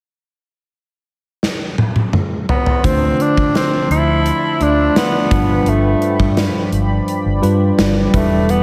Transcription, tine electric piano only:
2.83 3.86 D3 medium
2.83 3.74 A3 medium
2.83 3.74 D4 medium
2.83 3.74 F4 medium
2.83 3.74 C5 medium
4.60 5.28 A3 medium
4.60 5.28 D4 medium
4.60 5.28 F4 medium
4.60 5.29 D5 medium
5.30 6.33 G2 medium
5.30 6.44 G3 medium
5.30 6.44 D4 medium
5.30 6.44 F4 medium
5.30 6.45 B4 medium
7.42 8.10 G3 medium
7.42 8.10 D4 medium
7.42 8.10 F4 medium
7.42 8.10 B4 medium
8.13 8.62 E3 medium
8.13 8.62 G3 medium
8.13 8.62 D4 medium
8.13 8.62 E4 medium
8.13 8.62 B4 medium

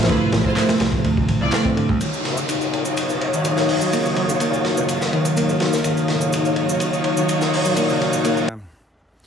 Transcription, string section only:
0.09 0.23 E4 medium
0.09 0.23 F4 medium
0.09 0.23 B4 loud
0.45 0.59 E4 medium
0.45 0.59 F4 medium
0.45 0.59 C5 loud
1.41 1.55 E4 medium
1.41 1.55 F4 medium
1.41 1.55 D5 loud
2.01 5.82 D#4 medium
2.01 5.82 F4 medium
2.01 5.82 F#4 medium
2.01 5.82 C#5 loud
5.85 8.49 D#4 medium
5.85 8.49 F4 medium
5.85 8.49 F#4 medium
5.85 8.49 C#5 medium

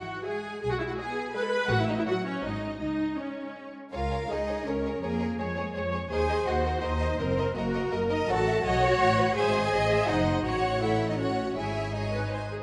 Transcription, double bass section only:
0.62 0.91 B1 medium
1.70 1.99 A1 medium
2.43 2.73 G#1 medium
2.80 3.10 C#2 soft
3.94 4.26 C#2 medium
4.30 4.62 C#2 medium
4.67 4.99 C#2 medium
5.03 5.35 F2 medium
5.40 5.71 F2 medium
5.76 6.07 F2 medium
6.12 6.44 D#2 medium
6.48 6.80 D#2 medium
6.84 7.16 D#2 medium
7.20 7.52 F#1 medium
7.57 7.88 F#1 medium
7.93 8.25 F#1 medium
8.30 8.63 A1 medium
8.65 9.00 B1 medium
9.01 9.36 A1 medium
9.37 9.72 G#1 medium
9.73 10.08 A1 medium
10.10 10.45 F#1 medium
10.46 11.53 A1 medium
11.57 12.52 G#1 medium

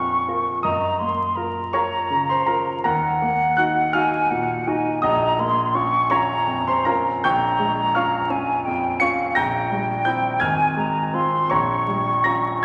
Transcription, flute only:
0.00 0.59 C#6 medium
0.64 1.01 A#5 soft
0.99 1.38 C6 soft
1.36 2.84 A#5 medium
2.86 3.95 F#5 medium
3.93 4.32 G#5 medium
4.30 4.69 F#5 medium
4.67 5.03 G#5 medium
5.03 5.41 A#5 medium
5.40 5.77 C6 medium
5.75 6.12 C#6 medium
6.11 6.96 A#5 medium
7.25 8.32 A#5 medium
8.31 8.67 G#5 medium
8.65 9.01 G5 medium
9.00 9.37 F5 medium
9.35 10.42 G5 medium
10.41 10.77 G#5 medium
10.78 11.16 A#5 medium
11.15 11.52 C6 medium
11.51 12.64 C#6 medium

